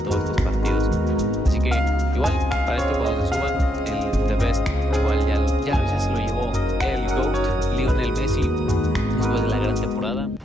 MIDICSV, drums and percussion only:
0, 0, Header, 1, 2, 480
1, 0, Start_track
1, 0, Key_signature, -5, "major"
1, 0, Tempo, 535714
1, 1301, Time_signature, 4, 2, 24, 8
1, 9290, End_track
2, 0, Start_track
2, 0, Title_t, "Drums"
2, 95, Note_on_c, 9, 45, 74
2, 101, Note_on_c, 9, 69, 79
2, 185, Note_off_c, 9, 45, 0
2, 190, Note_off_c, 9, 69, 0
2, 233, Note_on_c, 9, 69, 36
2, 323, Note_off_c, 9, 69, 0
2, 340, Note_on_c, 9, 26, 74
2, 341, Note_on_c, 9, 36, 126
2, 345, Note_on_c, 9, 69, 48
2, 429, Note_off_c, 9, 26, 0
2, 431, Note_off_c, 9, 36, 0
2, 435, Note_off_c, 9, 69, 0
2, 476, Note_on_c, 9, 69, 23
2, 566, Note_off_c, 9, 69, 0
2, 586, Note_on_c, 9, 69, 81
2, 676, Note_off_c, 9, 69, 0
2, 716, Note_on_c, 9, 69, 33
2, 806, Note_off_c, 9, 69, 0
2, 827, Note_on_c, 9, 69, 46
2, 916, Note_off_c, 9, 69, 0
2, 956, Note_on_c, 9, 69, 24
2, 1046, Note_off_c, 9, 69, 0
2, 1065, Note_on_c, 9, 69, 81
2, 1155, Note_off_c, 9, 69, 0
2, 1195, Note_on_c, 9, 69, 32
2, 1285, Note_off_c, 9, 69, 0
2, 1302, Note_on_c, 9, 36, 125
2, 1304, Note_on_c, 9, 69, 44
2, 1392, Note_off_c, 9, 36, 0
2, 1394, Note_off_c, 9, 69, 0
2, 1435, Note_on_c, 9, 69, 22
2, 1525, Note_off_c, 9, 69, 0
2, 1544, Note_on_c, 9, 69, 79
2, 1634, Note_off_c, 9, 69, 0
2, 1674, Note_on_c, 9, 69, 36
2, 1764, Note_off_c, 9, 69, 0
2, 1783, Note_on_c, 9, 69, 47
2, 1873, Note_off_c, 9, 69, 0
2, 1913, Note_on_c, 9, 69, 22
2, 2003, Note_off_c, 9, 69, 0
2, 2017, Note_on_c, 9, 45, 71
2, 2022, Note_on_c, 9, 69, 81
2, 2106, Note_off_c, 9, 45, 0
2, 2112, Note_off_c, 9, 69, 0
2, 2152, Note_on_c, 9, 69, 34
2, 2241, Note_off_c, 9, 69, 0
2, 2254, Note_on_c, 9, 26, 72
2, 2260, Note_on_c, 9, 69, 46
2, 2262, Note_on_c, 9, 36, 115
2, 2344, Note_off_c, 9, 26, 0
2, 2349, Note_off_c, 9, 69, 0
2, 2351, Note_off_c, 9, 36, 0
2, 2389, Note_on_c, 9, 69, 22
2, 2479, Note_off_c, 9, 69, 0
2, 2500, Note_on_c, 9, 69, 72
2, 2589, Note_off_c, 9, 69, 0
2, 2633, Note_on_c, 9, 69, 31
2, 2722, Note_off_c, 9, 69, 0
2, 2741, Note_on_c, 9, 69, 46
2, 2831, Note_off_c, 9, 69, 0
2, 2866, Note_on_c, 9, 45, 62
2, 2871, Note_on_c, 9, 69, 21
2, 2955, Note_off_c, 9, 45, 0
2, 2961, Note_off_c, 9, 69, 0
2, 2982, Note_on_c, 9, 69, 79
2, 3071, Note_off_c, 9, 69, 0
2, 3115, Note_on_c, 9, 69, 30
2, 3204, Note_off_c, 9, 69, 0
2, 3221, Note_on_c, 9, 36, 127
2, 3222, Note_on_c, 9, 69, 43
2, 3311, Note_off_c, 9, 36, 0
2, 3312, Note_off_c, 9, 69, 0
2, 3354, Note_on_c, 9, 69, 21
2, 3444, Note_off_c, 9, 69, 0
2, 3462, Note_on_c, 9, 69, 77
2, 3552, Note_off_c, 9, 69, 0
2, 3594, Note_on_c, 9, 69, 33
2, 3684, Note_off_c, 9, 69, 0
2, 3702, Note_on_c, 9, 69, 47
2, 3792, Note_off_c, 9, 69, 0
2, 3833, Note_on_c, 9, 69, 21
2, 3923, Note_off_c, 9, 69, 0
2, 3935, Note_on_c, 9, 45, 76
2, 3940, Note_on_c, 9, 69, 70
2, 4024, Note_off_c, 9, 45, 0
2, 4030, Note_off_c, 9, 69, 0
2, 4072, Note_on_c, 9, 69, 32
2, 4162, Note_off_c, 9, 69, 0
2, 4177, Note_on_c, 9, 26, 76
2, 4180, Note_on_c, 9, 36, 114
2, 4183, Note_on_c, 9, 69, 47
2, 4267, Note_off_c, 9, 26, 0
2, 4270, Note_off_c, 9, 36, 0
2, 4272, Note_off_c, 9, 69, 0
2, 4313, Note_on_c, 9, 69, 22
2, 4403, Note_off_c, 9, 69, 0
2, 4424, Note_on_c, 9, 69, 71
2, 4514, Note_off_c, 9, 69, 0
2, 4553, Note_on_c, 9, 69, 34
2, 4643, Note_off_c, 9, 69, 0
2, 4664, Note_on_c, 9, 69, 44
2, 4754, Note_off_c, 9, 69, 0
2, 4796, Note_on_c, 9, 69, 23
2, 4885, Note_off_c, 9, 69, 0
2, 4906, Note_on_c, 9, 69, 78
2, 4996, Note_off_c, 9, 69, 0
2, 5036, Note_on_c, 9, 69, 31
2, 5125, Note_off_c, 9, 69, 0
2, 5142, Note_on_c, 9, 36, 120
2, 5146, Note_on_c, 9, 69, 40
2, 5231, Note_off_c, 9, 36, 0
2, 5235, Note_off_c, 9, 69, 0
2, 5275, Note_on_c, 9, 69, 20
2, 5365, Note_off_c, 9, 69, 0
2, 5384, Note_on_c, 9, 69, 78
2, 5474, Note_off_c, 9, 69, 0
2, 5515, Note_on_c, 9, 69, 31
2, 5604, Note_off_c, 9, 69, 0
2, 5623, Note_on_c, 9, 69, 46
2, 5713, Note_off_c, 9, 69, 0
2, 5753, Note_on_c, 9, 69, 21
2, 5843, Note_off_c, 9, 69, 0
2, 5854, Note_on_c, 9, 45, 77
2, 5860, Note_on_c, 9, 69, 73
2, 5944, Note_off_c, 9, 45, 0
2, 5949, Note_off_c, 9, 69, 0
2, 5994, Note_on_c, 9, 69, 30
2, 6084, Note_off_c, 9, 69, 0
2, 6097, Note_on_c, 9, 26, 80
2, 6102, Note_on_c, 9, 36, 115
2, 6103, Note_on_c, 9, 69, 46
2, 6187, Note_off_c, 9, 26, 0
2, 6192, Note_off_c, 9, 36, 0
2, 6192, Note_off_c, 9, 69, 0
2, 6235, Note_on_c, 9, 69, 23
2, 6325, Note_off_c, 9, 69, 0
2, 6346, Note_on_c, 9, 69, 73
2, 6435, Note_off_c, 9, 69, 0
2, 6477, Note_on_c, 9, 69, 33
2, 6566, Note_off_c, 9, 69, 0
2, 6586, Note_on_c, 9, 69, 45
2, 6676, Note_off_c, 9, 69, 0
2, 6713, Note_on_c, 9, 45, 66
2, 6719, Note_on_c, 9, 69, 22
2, 6803, Note_off_c, 9, 45, 0
2, 6808, Note_off_c, 9, 69, 0
2, 6826, Note_on_c, 9, 69, 74
2, 6916, Note_off_c, 9, 69, 0
2, 6959, Note_on_c, 9, 69, 31
2, 7048, Note_off_c, 9, 69, 0
2, 7063, Note_on_c, 9, 36, 120
2, 7067, Note_on_c, 9, 69, 46
2, 7153, Note_off_c, 9, 36, 0
2, 7157, Note_off_c, 9, 69, 0
2, 7198, Note_on_c, 9, 69, 21
2, 7288, Note_off_c, 9, 69, 0
2, 7307, Note_on_c, 9, 69, 78
2, 7396, Note_off_c, 9, 69, 0
2, 7431, Note_on_c, 9, 45, 62
2, 7437, Note_on_c, 9, 69, 35
2, 7521, Note_off_c, 9, 45, 0
2, 7526, Note_off_c, 9, 69, 0
2, 7546, Note_on_c, 9, 69, 44
2, 7635, Note_off_c, 9, 69, 0
2, 7677, Note_on_c, 9, 69, 20
2, 7766, Note_off_c, 9, 69, 0
2, 7782, Note_on_c, 9, 45, 86
2, 7783, Note_on_c, 9, 36, 58
2, 7787, Note_on_c, 9, 69, 74
2, 7871, Note_off_c, 9, 45, 0
2, 7872, Note_off_c, 9, 36, 0
2, 7877, Note_off_c, 9, 69, 0
2, 7920, Note_on_c, 9, 69, 32
2, 8009, Note_off_c, 9, 69, 0
2, 8023, Note_on_c, 9, 26, 82
2, 8023, Note_on_c, 9, 36, 112
2, 8028, Note_on_c, 9, 69, 44
2, 8112, Note_off_c, 9, 26, 0
2, 8112, Note_off_c, 9, 36, 0
2, 8118, Note_off_c, 9, 69, 0
2, 8156, Note_on_c, 9, 69, 23
2, 8245, Note_off_c, 9, 69, 0
2, 8266, Note_on_c, 9, 69, 73
2, 8356, Note_off_c, 9, 69, 0
2, 8397, Note_on_c, 9, 69, 34
2, 8486, Note_off_c, 9, 69, 0
2, 8506, Note_on_c, 9, 69, 45
2, 8596, Note_off_c, 9, 69, 0
2, 8637, Note_on_c, 9, 69, 22
2, 8727, Note_off_c, 9, 69, 0
2, 8746, Note_on_c, 9, 69, 80
2, 8835, Note_off_c, 9, 69, 0
2, 8877, Note_on_c, 9, 69, 30
2, 8967, Note_off_c, 9, 69, 0
2, 9290, End_track
0, 0, End_of_file